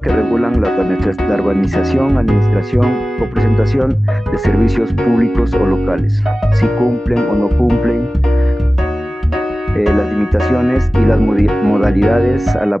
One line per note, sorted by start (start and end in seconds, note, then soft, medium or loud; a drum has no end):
0.08 0.35 D#2 medium
0.08 0.50 C#4 medium
0.08 0.50 D#4 medium
0.08 0.50 F#4 medium
0.54 0.61 D#2 medium
0.65 1.05 C#4 medium
0.65 1.05 D#4 medium
0.65 1.05 F#4 medium
0.81 muted upright bass stroke soft
0.99 1.13 F#2 medium
1.18 1.52 D#2 medium
1.18 1.59 C#4 medium
1.18 1.59 D#4 medium
1.18 1.59 F#4 medium
1.65 1.97 E2 medium
1.73 2.14 C#4 medium
1.73 2.14 D#4 medium
1.73 2.14 F#4 medium
2.09 2.23 F#1 medium
2.28 2.54 G#1 loud
2.28 2.69 B3 medium
2.28 2.69 F#4 medium
2.28 2.69 G#4 medium
2.73 2.80 G#1 medium
2.82 3.23 B3 medium
2.82 3.23 F#4 medium
2.82 3.23 G#4 medium
3.00 muted upright bass stroke soft
3.18 3.32 B1 medium
3.36 3.69 G#1 medium
3.36 3.77 B3 medium
3.36 3.77 F#4 medium
3.36 3.71 G#4 medium
3.81 3.88 A#1 medium
3.90 4.17 G#1 medium
4.08 4.24 B4 soft
4.08 4.25 D#5 medium
4.26 4.33 E1 medium
4.26 4.33 G#4 medium
4.26 4.35 B4 medium
4.35 4.61 G#4 medium
4.44 4.71 F#1 medium
4.44 4.85 C#4 medium
4.44 4.85 F#4 medium
4.44 4.85 A#4 medium
4.90 4.97 F#1 medium
4.98 5.39 C#4 medium
4.98 5.39 F#4 medium
4.98 5.39 A#4 medium
5.17 muted upright bass stroke soft
5.35 5.49 A#1 medium
5.52 5.87 F#1 medium
5.52 5.94 C#4 medium
5.52 5.94 F#4 medium
5.52 5.94 A#4 medium
5.98 6.31 G#1 medium
6.26 6.41 D#5 medium
6.26 6.42 F#5 medium
6.42 6.57 G#1 medium
6.42 6.52 D#5 medium
6.52 6.61 A#4 medium
6.52 6.78 C#5 medium
6.61 6.87 A#1 medium
6.61 7.03 D4 medium
6.61 7.03 F4 medium
6.61 7.03 A#4 medium
7.06 7.13 A#1 medium
7.16 7.57 D4 medium
7.16 7.57 F4 medium
7.16 7.57 A#4 medium
7.33 muted upright bass stroke soft
7.51 7.65 D2 medium
7.70 8.03 A#1 medium
7.70 8.11 D4 medium
7.70 8.11 F4 medium
7.70 8.11 A#4 medium
8.15 8.48 C2 medium
8.24 8.65 D4 medium
8.24 8.65 F4 medium
8.24 8.65 A#4 medium
8.60 8.73 C2 medium
8.78 9.04 D#2 loud
8.78 9.19 D#4 medium
8.78 9.19 F#4 medium
8.78 9.19 C#5 medium
9.23 9.30 D#2 loud
9.32 9.73 D#4 medium
9.32 9.73 F#4 medium
9.32 9.73 C#5 medium
9.50 muted upright bass stroke soft
9.68 9.81 F#2 medium
9.86 10.20 D#2 medium
9.86 10.27 D#4 medium
9.86 10.27 F#4 medium
9.86 10.27 C#5 medium
10.31 10.64 E2 medium
10.40 10.81 D#4 medium
10.40 10.81 F#4 medium
10.40 10.81 C#5 medium
10.76 10.90 E1 medium
10.94 11.20 F#1 loud
10.94 11.35 C#4 medium
10.94 11.35 F#4 medium
10.94 11.35 A#4 medium
11.39 11.45 F#1 medium
11.48 11.89 C#4 medium
11.48 11.89 F#4 medium
11.48 11.89 A#4 medium
11.66 muted upright bass stroke soft
11.83 11.97 A#1 medium
12.02 12.35 F#1 medium
12.02 12.43 C#4 medium
12.02 12.43 F#4 medium
12.02 12.37 A#4 medium
12.46 12.53 G#1 medium
12.46 12.71 D#5 medium
12.46 12.71 F#5 medium
12.56 muted upright bass stroke soft